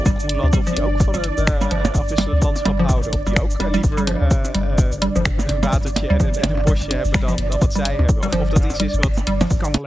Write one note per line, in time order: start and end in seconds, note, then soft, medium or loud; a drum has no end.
0.00 9.78 D5 medium
0.06 0.37 G1 loud
0.06 0.09 G3 medium
0.06 kick loud
0.06 percussion blips soft
0.06 shaker medium
0.20 shaker soft
0.29 closed hi-hat medium
0.43 0.50 D2 medium
0.43 percussion blips soft
0.53 0.59 G3 loud
0.53 kick loud
0.53 shaker medium
0.67 0.73 F3 medium
0.67 shaker soft
0.76 1.08 G1 medium
0.76 closed hi-hat medium
0.76 percussion blips soft
1.00 kick loud
1.00 shaker medium
1.14 1.30 G1 medium
1.14 1.16 G3 medium
1.14 percussion blips soft
1.14 shaker soft
1.24 closed hi-hat medium
1.38 1.67 G1 medium
1.38 shaker soft
1.47 finger snap loud
1.47 kick loud
1.47 percussion blips soft
1.47 shaker medium
1.61 1.65 G3 loud
1.61 percussion blips medium
1.61 shaker soft
1.71 1.89 G1 loud
1.71 1.80 F3 medium
1.71 closed hi-hat medium
1.85 closed hi-hat soft
1.85 percussion blips soft
1.85 percussion blips medium
1.85 shaker soft
1.94 2.26 G1 loud
1.94 kick loud
1.94 shaker medium
2.08 shaker soft
2.18 2.22 G3 medium
2.18 closed hi-hat medium
2.18 percussion blips soft
2.18 percussion blips loud
2.32 2.39 D2 medium
2.42 kick loud
2.42 shaker medium
2.56 percussion blips soft
2.56 shaker soft
2.65 2.97 G1 medium
2.65 2.71 G3 loud
2.65 closed hi-hat medium
2.65 percussion blips loud
2.79 2.85 F3 medium
2.89 kick loud
2.89 percussion blips soft
2.89 shaker medium
3.03 3.19 G1 medium
3.03 shaker soft
3.13 kick medium
3.13 closed hi-hat medium
3.26 3.56 G1 medium
3.26 3.31 G3 medium
3.26 percussion blips soft
3.26 shaker soft
3.36 finger snap loud
3.36 kick loud
3.36 shaker medium
3.50 shaker soft
3.60 3.78 F1 loud
3.60 3.63 G3 medium
3.60 closed hi-hat medium
3.60 percussion blips soft
3.74 3.78 G3 loud
3.74 closed hi-hat soft
3.74 shaker soft
3.84 4.15 G1 medium
3.84 kick loud
3.84 shaker medium
3.97 4.01 G3 loud
3.97 shaker soft
4.07 4.16 F3 medium
4.07 closed hi-hat medium
4.07 percussion blips soft
4.21 4.28 D2 medium
4.31 kick loud
4.31 shaker medium
4.45 percussion blips soft
4.45 shaker soft
4.54 4.86 G1 medium
4.54 4.58 G3 medium
4.54 closed hi-hat medium
4.78 kick loud
4.78 percussion blips soft
4.78 shaker medium
4.92 5.08 G1 medium
4.92 shaker soft
5.02 5.07 G3 loud
5.02 closed hi-hat medium
5.15 5.45 G1 medium
5.15 5.22 F3 medium
5.15 percussion blips soft
5.15 shaker soft
5.25 finger snap loud
5.25 kick loud
5.25 shaker medium
5.39 percussion blips medium
5.39 shaker soft
5.49 5.67 G1 loud
5.49 closed hi-hat medium
5.49 percussion blips soft
5.63 5.65 G3 medium
5.63 closed hi-hat soft
5.63 percussion blips medium
5.63 shaker soft
5.73 6.04 G1 loud
5.73 kick loud
5.73 shaker medium
5.86 percussion blips soft
5.86 shaker soft
5.96 closed hi-hat medium
5.96 percussion blips loud
6.10 6.17 D2 medium
6.10 6.14 G3 medium
6.20 6.28 F3 medium
6.20 kick loud
6.20 percussion blips soft
6.20 shaker medium
6.34 shaker soft
6.43 6.75 G1 medium
6.43 closed hi-hat medium
6.43 percussion blips medium
6.57 percussion blips soft
6.67 6.71 G3 medium
6.67 kick loud
6.67 shaker medium
6.81 6.97 G1 medium
6.81 shaker soft
6.91 closed hi-hat medium
6.91 percussion blips soft
7.04 7.34 G1 medium
7.04 shaker soft
7.14 7.20 G3 loud
7.14 finger snap loud
7.14 kick loud
7.14 shaker medium
7.28 7.34 F3 medium
7.28 percussion blips soft
7.28 shaker soft
7.38 7.56 G1 loud
7.38 closed hi-hat medium
7.52 closed hi-hat soft
7.52 shaker soft
7.61 7.93 G1 medium
7.61 kick loud
7.61 percussion blips soft
7.61 shaker medium
7.75 7.78 G3 medium
7.75 shaker soft
7.85 closed hi-hat loud
7.99 8.06 D2 loud
7.99 percussion blips soft
8.09 kick loud
8.09 shaker medium
8.23 8.27 G3 loud
8.23 shaker soft
8.32 8.64 G1 medium
8.32 8.41 F3 medium
8.32 closed hi-hat medium
8.32 percussion blips soft
8.56 kick loud
8.56 shaker medium
8.70 8.86 G1 loud
8.70 percussion blips soft
8.70 shaker soft
8.80 8.83 G3 medium
8.80 closed hi-hat medium
8.93 9.23 G1 loud
8.93 shaker soft
9.03 finger snap loud
9.03 kick loud
9.03 percussion blips soft
9.03 shaker medium
9.17 percussion blips medium
9.17 shaker soft
9.27 9.45 G1 loud
9.27 9.33 G3 loud
9.27 closed hi-hat medium
9.41 9.47 F3 medium
9.41 closed hi-hat soft
9.41 percussion blips soft
9.41 percussion blips medium
9.41 shaker soft
9.50 9.78 G1 loud
9.50 kick loud
9.50 shaker medium
9.64 shaker soft
9.74 closed hi-hat medium
9.74 percussion blips soft
9.74 percussion blips medium